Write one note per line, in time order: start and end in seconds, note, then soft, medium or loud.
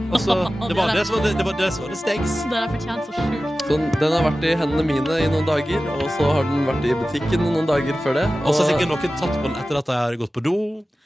0.00 0.20 A3 loud
0.00 0.10 F4 medium
0.13 1.11 A1 medium
0.13 1.12 A1 medium
0.13 1.11 A2 medium
0.13 1.10 C#3 medium
0.13 1.11 G3 medium
0.13 1.11 A3 medium
0.13 1.12 A3 medium
0.13 1.11 C#4 medium
0.13 1.12 E4 medium
0.13 1.11 G4 medium
0.19 0.93 G3 medium
0.92 1.16 E4 medium
0.92 1.15 E5 medium
1.15 1.37 D2 medium
1.15 1.37 D3 medium
1.15 1.37 F3 medium
1.15 1.37 A3 medium
1.15 1.37 D4 medium
1.15 1.25 D4 medium
1.15 1.37 F4 medium
1.15 1.38 F4 medium
1.15 1.25 D5 medium
1.19 3.20 F4 medium
1.35 1.42 F4 medium
1.35 1.42 F5 medium
1.52 1.67 D4 medium
1.52 1.68 D5 medium
1.66 1.88 A1 medium
1.66 1.88 A2 medium
1.66 1.88 D3 soft
1.66 1.88 F3 soft
1.66 1.88 A3 soft
1.66 1.76 A3 medium
1.66 1.88 D4 soft
1.66 1.88 F4 medium
1.66 1.88 F4 soft
1.66 1.76 A4 medium
1.87 1.94 C#4 medium
1.87 1.94 C#5 medium
2.03 2.10 D4 medium
2.03 2.10 D5 medium
2.16 2.38 D2 medium
2.16 2.39 D2 medium
2.16 2.39 D3 medium
2.16 2.38 F3 medium
2.16 2.38 A3 medium
2.16 2.39 A3 medium
2.16 2.38 D4 medium
2.16 2.38 F4 medium
2.16 2.39 F4 medium
2.21 2.66 F4 medium
2.21 2.66 F5 medium
2.67 2.89 A1 medium
2.67 2.89 A2 medium
2.67 2.88 D3 soft
2.67 2.89 F3 soft
2.67 2.89 A3 soft
2.67 2.89 D4 soft
2.67 2.89 F4 medium
2.67 2.90 F4 soft
2.96 3.03 D4 medium
2.96 3.03 D5 medium
3.11 3.26 F4 medium
3.11 3.26 F5 medium
3.17 3.39 D2 medium
3.17 3.40 D2 loud
3.17 3.39 D3 medium
3.17 3.39 F3 medium
3.17 3.39 A#3 medium
3.17 3.40 A#3 medium
3.17 5.13 D4 medium
3.17 3.40 D4 medium
3.17 3.39 F4 medium
3.17 3.40 F4 medium
3.27 3.42 E4 medium
3.27 3.44 E5 medium
3.43 3.59 D4 medium
3.43 3.60 D5 medium
3.59 3.75 C#4 medium
3.59 3.77 C#5 medium
3.68 3.89 D2 medium
3.68 3.90 D2 medium
3.68 3.90 D3 medium
3.68 3.90 F3 soft
3.68 3.90 A#3 soft
3.68 3.90 A#3 medium
3.68 3.90 D4 soft
3.68 3.90 F4 medium
3.77 3.93 F4 medium
3.77 3.92 F5 medium
3.94 4.01 G4 medium
3.94 4.02 G5 medium
4.11 4.26 F4 medium
4.11 4.28 F5 loud
4.18 4.40 D2 loud
4.18 4.40 D2 medium
4.18 4.40 D3 medium
4.18 4.40 F3 medium
4.18 4.40 A#3 medium
4.18 4.40 D4 medium
4.18 4.40 F4 medium
4.27 4.36 D4 medium
4.27 4.34 D5 medium
4.45 4.68 A3 medium
4.45 4.68 A4 medium
4.69 4.90 D2 medium
4.69 4.90 D3 medium
4.69 4.90 F3 soft
4.69 4.90 A#3 soft
4.69 4.91 A#3 soft
4.69 4.79 A#3 medium
4.69 4.90 D4 soft
4.69 4.91 F4 medium
4.69 4.78 A#4 loud
4.89 5.03 D4 medium
4.89 5.03 D5 medium
5.04 5.12 C#4 medium
5.04 5.11 C#5 medium
5.12 5.19 E4 medium
5.18 5.40 G1 loud
5.18 5.41 G1 medium
5.18 5.41 G2 loud
5.18 5.40 D3 medium
5.18 5.41 G3 medium
5.18 5.40 A#3 medium
5.18 5.41 A#3 medium
5.18 5.40 D4 medium
5.18 5.36 D4 medium
5.18 7.21 F4 loud
5.18 5.40 G4 medium
5.18 5.41 G4 medium
5.18 5.37 D5 medium
5.38 5.53 E4 medium
5.38 5.53 E5 medium
5.55 5.63 D4 medium
5.55 5.62 D5 medium
5.69 5.90 D2 medium
5.69 5.91 D3 medium
5.69 5.91 G3 soft
5.69 5.91 A#3 soft
5.69 5.87 A#3 medium
5.69 5.91 D4 soft
5.69 5.91 G4 medium
5.69 5.88 A#4 medium
5.87 5.95 D4 medium
5.87 5.95 D5 medium
6.05 6.20 G3 medium
6.05 6.22 G4 medium
6.19 6.41 G1 medium
6.19 6.41 G2 medium
6.19 6.41 D3 medium
6.19 6.41 G3 medium
6.19 6.41 A#3 medium
6.19 6.41 D4 medium
6.19 6.41 G4 medium
6.19 6.37 A#4 medium
6.23 6.37 A#3 medium
6.39 6.54 A3 medium
6.39 6.55 A4 medium
6.56 6.70 G3 medium
6.56 6.72 G4 medium
6.70 6.92 D2 medium
6.70 6.91 D3 medium
6.70 6.91 G3 soft
6.70 6.79 A3 medium
6.70 6.92 A#3 soft
6.70 6.92 D4 soft
6.70 6.92 G4 medium
6.70 6.78 A4 medium
6.89 7.04 A#3 medium
6.89 7.05 A#4 medium
6.96 7.20 G1 medium
7.02 7.08 F#1 medium
7.02 7.11 D4 medium
7.02 7.11 D5 medium
7.08 7.15 G1 medium
7.14 7.21 G#1 medium
7.20 7.42 A1 medium
7.20 7.42 A1 loud
7.20 7.42 A2 medium
7.20 7.42 C#3 medium
7.20 7.42 E3 medium
7.20 7.42 A3 medium
7.20 7.42 C#4 medium
7.20 8.73 E4 loud
7.20 7.28 E4 medium
7.20 7.42 E4 medium
7.20 7.28 E5 medium
7.38 7.54 D4 medium
7.38 7.56 D5 medium
7.56 7.64 C#4 medium
7.56 7.64 C#5 medium
7.71 7.93 E1 medium
7.71 7.93 E2 medium
7.71 7.92 C#3 soft
7.71 7.93 E3 soft
7.71 7.93 A3 soft
7.71 7.93 C#4 soft
7.71 7.93 E4 medium
7.75 7.89 C#4 medium
7.75 7.89 C#5 medium
7.90 8.05 D4 medium
7.90 8.05 D5 medium
8.07 8.22 E4 medium
8.07 8.23 E5 medium
8.22 8.44 A1 medium
8.22 8.44 A2 medium
8.22 8.43 C#3 medium
8.22 8.43 E3 medium
8.22 8.44 A3 medium
8.22 8.39 A3 medium
8.22 8.44 C#4 medium
8.22 8.44 E4 medium
8.22 8.41 A4 medium
8.40 8.47 C#4 medium
8.40 8.48 C#5 medium
8.57 8.72 D4 medium
8.57 8.74 D5 medium
8.72 8.94 E1 medium
8.72 8.95 E1 medium
8.72 8.94 E2 medium
8.72 8.94 C#3 soft
8.72 8.94 E3 soft
8.72 8.94 A3 soft
8.72 8.94 C#4 soft
8.72 8.94 E4 medium
8.72 8.94 E4 soft
8.72 8.82 E4 medium
8.72 9.26 G4 medium
8.72 8.82 E5 medium
8.92 9.07 C#4 medium
8.92 9.09 C#5 medium
9.00 9.24 C2 soft
9.04 9.11 B1 soft
9.09 9.17 C2 medium
9.09 9.24 E4 medium
9.09 9.24 E5 medium
9.17 9.24 C#2 medium
9.24 9.46 D2 medium
9.24 9.46 D3 medium
9.24 9.46 F3 medium
9.24 9.45 A3 medium
9.24 9.45 D4 medium
9.24 9.41 D4 medium
9.24 9.45 F4 medium
9.24 9.74 F4 medium
9.24 9.46 F4 medium
9.24 9.41 D5 medium
9.42 9.57 E4 medium
9.42 9.60 E5 medium
9.59 9.67 G3 medium
9.59 9.67 G4 medium
9.73 9.80 A1 medium
9.73 9.80 A2 medium
9.73 9.80 D3 soft
9.73 9.80 F3 soft
9.73 9.80 A3 soft
9.73 9.80 A3 medium
9.73 9.80 A3 soft
9.73 9.80 D4 soft
9.73 9.80 F4 medium
9.73 9.80 F4 loud
9.73 9.80 F4 medium
9.73 9.80 A4 medium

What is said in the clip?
Altså, det var det som var det, det, var det, som var det stakes. Det har jeg fortjent så sjukt. Så den har vært i hendene mine i noen dager, og så har den vært i butikken noen dager før det. Og så har sikkert noen tatt på den etter at de har gått på do.